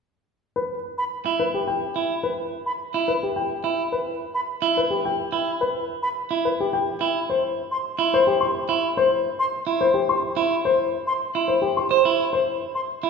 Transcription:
0.56 0.74 B4 medium
0.98 1.04 B5 medium
1.26 1.44 E4 soft
1.40 1.58 B4 medium
1.54 1.72 G4 soft
1.67 1.86 G5 medium
1.96 2.14 E4 soft
2.23 2.42 B4 medium
2.66 2.72 B5 medium
2.94 3.12 E4 soft
3.08 3.26 B4 medium
3.23 3.41 G4 soft
3.36 3.54 G5 medium
3.64 3.82 E4 soft
3.92 4.11 B4 medium
4.34 4.40 B5 medium
4.62 4.80 E4 medium
4.77 4.95 B4 medium
4.90 5.09 G4 soft
5.05 5.23 G5 medium
5.32 5.51 E4 soft
5.61 5.79 B4 medium
6.02 6.08 B5 medium
6.31 6.49 E4 soft
6.45 6.63 B4 medium
6.60 6.77 G4 medium
6.73 6.91 G5 medium
7.01 7.19 E4 soft
7.30 7.47 C5 medium
7.71 7.77 C6 medium
7.99 8.17 E4 medium
8.14 8.31 C5 medium
8.27 8.45 G4 medium
8.41 8.59 C6 medium
8.69 8.87 E4 soft
8.97 9.15 C5 medium
9.39 9.45 C6 medium
9.67 9.85 E4 medium
9.81 9.99 C5 medium
9.94 10.13 G4 medium
10.09 10.27 C6 medium
10.37 10.55 E4 medium
10.65 10.83 C5 medium
11.07 11.13 C6 medium
11.35 11.53 E4 medium
11.48 11.67 C5 medium
11.62 11.81 G4 medium
11.77 11.95 C6 soft
11.91 12.05 C5 medium
12.05 12.24 E4 soft
12.33 12.51 C5 medium
12.75 12.81 C6 medium
13.03 13.10 E4 soft

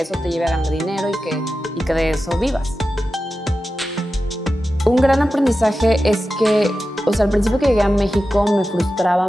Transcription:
0.00 1.78 C3 medium
0.00 1.78 C4 medium
0.00 1.78 D#4 medium
0.00 0.10 G4 medium
0.00 1.78 G4 medium
0.13 0.28 C2 loud
0.13 0.44 D#3 medium
0.13 0.44 C4 medium
0.13 0.45 G4 medium
0.13 0.29 A5 medium
0.13 kick loud
0.13 cross-stick loud
0.13 closed hi-hat medium
0.13 shaker medium
0.31 shaker medium
0.47 0.74 C2 loud
0.47 0.62 G5 medium
0.47 shaker medium
0.64 shaker medium
0.80 0.98 D#3 medium
0.80 0.98 C4 medium
0.80 0.98 G4 medium
0.80 closed hi-hat medium
0.80 shaker medium
0.98 1.12 A#5 medium
0.98 shaker medium
1.13 1.61 C6 medium
1.13 cross-stick medium
1.13 shaker medium
1.31 1.47 D#3 medium
1.31 1.47 C4 medium
1.31 1.47 G4 medium
1.31 shaker medium
1.47 closed hi-hat medium
1.47 shaker soft
1.65 cross-stick medium
1.65 shaker medium
1.80 2.22 F1 loud
1.80 2.27 F3 loud
1.80 4.44 F3 medium
1.80 2.27 C4 medium
1.80 4.44 F4 medium
1.80 9.06 A4 medium
1.80 2.27 A4 loud
1.80 4.44 C5 medium
1.80 kick loud
1.80 shaker medium
1.98 shaker soft
2.13 cross-stick loud
2.13 closed hi-hat medium
2.13 shaker soft
2.31 2.71 F1 loud
2.31 2.76 F3 medium
2.31 2.76 C4 medium
2.31 2.77 A4 medium
2.31 2.45 A#5 medium
2.31 kick medium
2.31 shaker medium
2.47 shaker medium
2.65 shaker medium
2.80 3.07 G1 loud
2.80 3.11 F3 medium
2.80 3.11 C4 medium
2.80 3.11 A4 medium
2.80 2.95 A5 medium
2.80 kick loud
2.80 closed hi-hat medium
2.80 shaker medium
2.98 cross-stick loud
2.98 shaker medium
3.14 3.62 G5 loud
3.14 shaker medium
3.31 shaker medium
3.46 3.64 F3 medium
3.46 3.64 C4 medium
3.46 3.64 A4 medium
3.46 kick medium
3.46 closed hi-hat medium
3.46 shaker medium
3.65 shaker medium
3.80 clap loud
3.80 shaker medium
3.97 4.13 F3 medium
3.97 4.13 C4 medium
3.97 4.13 A4 medium
3.97 shaker medium
4.13 4.28 F1 medium
4.13 closed hi-hat medium
4.13 shaker soft
4.31 shaker medium
4.46 4.88 D2 loud
4.46 7.11 D3 medium
4.46 4.93 F#3 medium
4.46 4.93 D4 medium
4.46 7.11 D4 medium
4.46 7.11 F#4 medium
4.46 4.94 A4 loud
4.46 kick loud
4.46 shaker medium
4.64 shaker medium
4.80 closed hi-hat medium
4.80 cabasa medium
4.80 high woodblock medium
4.80 shaker soft
4.97 5.25 D#2 medium
4.97 5.43 F#3 medium
4.97 5.43 D4 medium
4.97 5.43 A4 medium
4.97 5.11 A5 medium
4.97 kick medium
4.97 shaker medium
5.13 cross-stick medium
5.13 shaker medium
5.31 shaker soft
5.46 5.61 D2 loud
5.46 5.77 F#3 medium
5.46 5.78 D4 medium
5.46 5.78 A4 medium
5.46 5.62 A#5 medium
5.46 kick loud
5.46 cross-stick loud
5.46 closed hi-hat medium
5.46 cabasa medium
5.46 shaker medium
5.64 high woodblock medium
5.64 shaker medium
5.80 6.07 D2 loud
5.80 5.95 A5 medium
5.80 shaker medium
5.97 shaker medium
6.13 6.31 F#3 medium
6.13 6.31 D4 medium
6.13 6.31 A4 medium
6.13 closed hi-hat medium
6.13 cabasa medium
6.13 shaker medium
6.31 6.44 C6 medium
6.31 high woodblock medium
6.31 shaker medium
6.46 6.94 D6 medium
6.46 cross-stick loud
6.46 clap medium
6.46 shaker medium
6.64 6.80 F#3 medium
6.64 6.80 D4 medium
6.64 6.80 A4 medium
6.64 shaker medium
6.80 closed hi-hat medium
6.80 cabasa medium
6.80 shaker medium
6.98 cross-stick medium
6.98 high woodblock medium
6.98 shaker medium
7.13 7.55 G1 loud
7.13 7.60 G3 loud
7.13 9.06 G3 medium
7.13 7.60 D4 medium
7.13 9.06 G4 medium
7.13 7.60 A4 loud
7.13 9.06 D5 medium
7.13 kick loud
7.13 shaker medium
7.31 shaker medium
7.47 cross-stick loud
7.47 closed hi-hat medium
7.47 cabasa medium
7.47 high woodblock medium
7.47 shaker soft
7.64 8.04 G1 loud
7.64 8.10 G3 medium
7.64 8.10 D4 medium
7.64 8.10 A4 medium
7.64 7.78 C6 medium
7.64 kick medium
7.64 shaker medium
7.80 cross-stick medium
7.80 shaker medium
7.98 shaker medium
8.13 8.41 A1 loud
8.13 8.44 G3 medium
8.13 8.44 D4 medium
8.13 8.44 A4 medium
8.13 8.29 A#5 medium
8.13 kick loud
8.13 closed hi-hat medium
8.13 cabasa medium
8.13 shaker medium
8.31 cross-stick loud
8.31 high woodblock medium
8.31 shaker medium
8.47 8.95 A5 loud
8.47 shaker medium
8.64 shaker medium
8.80 8.97 G3 medium
8.80 8.98 D4 medium
8.80 8.98 A4 medium
8.80 kick medium
8.80 closed hi-hat medium
8.80 cabasa medium
8.80 shaker medium
8.98 high woodblock medium
8.98 shaker medium

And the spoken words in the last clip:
eso te lleve a ganar dinero y que, y que de eso vivas. Un gran aprendizaje es que, o sea, al principio que llegué a México me frustraba